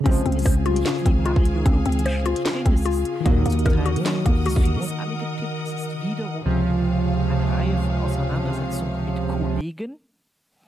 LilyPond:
<<
  \new Staff \with { instrumentName = "String section" } { \time 4/4 \key des \major \tempo 4 = 150 <aes' f'' aes''>1~ | <aes' f'' aes''>1 | <bes' ees'' ges'' ees'''>1~ | <bes' ees'' ges'' ees'''>1 |
<c aes' des'' f''>1~ | <c aes' des'' f''>1 | }
  \new Staff \with { instrumentName = "Tine electric piano" } { \time 4/4 \key des \major <des des' f' c''>1~ | <des des' f' c''>1 | <ees ees' ges' bes'>1~ | <ees ees' ges' bes'>1 |
r1 | r1 | }
  \new Staff \with { instrumentName = "Synth pluck" } { \time 4/4 \key des \major c'8 c'8 c''8 f'4 c'8 f'4 | c'8 c'8 c''8 f'4 c'8 f'4 | bes8 bes8 bes'8 ges'4 bes8 ges'4~ | ges'2 r2 |
r1 | r1 | }
  \new Staff \with { instrumentName = "Analog polysynth" } { \clef bass \time 4/4 \key des \major <des, c f>8 r2. r8 | r1 | <ees, bes, ges>8 r2. r8 | r1 |
<des, c f>1~ | <des, c f>1 | }
  \new Staff \with { instrumentName = "808-style bass" } { \clef bass \time 4/4 \key des \major des,8 des,8 des,4 r8 des,8. des,8. | des,8 des,4~ des,16 r8. des,4 r8 | ees,8 ees,8 ees,8. ges8. ees,8 des,16 ees,8 ges16 | r1 |
r1 | r1 | }
  \new DrumStaff \with { instrumentName = "Drums" } \drummode { \time 4/4 \tuplet 3/2 { <hh bd>16 r16 r16 hh16 hh16 hh16 } <hh bd ss>8 hh16 hh16 <hc hh sn>8 <hh bd>8 hh16 bd16 hh8 | \tuplet 3/2 { <hh bd>16 r16 r16 <hh hho>16 hh16 hh16 } <hh ss>8 hh16 hh16 <hc hh sn>8 <hh bd>8 hh8 hh8 | \tuplet 3/2 { <hh bd>16 r16 r16 hh16 hh16 hh16 } <hh bd ss>8 hh16 hh16 <hc hh sn>8 <hh bd>8 hh16 bd16 hh8 | r4 r4 r4 r4 |
r4 r4 r4 r4 | r4 r4 r4 r4 | }
>>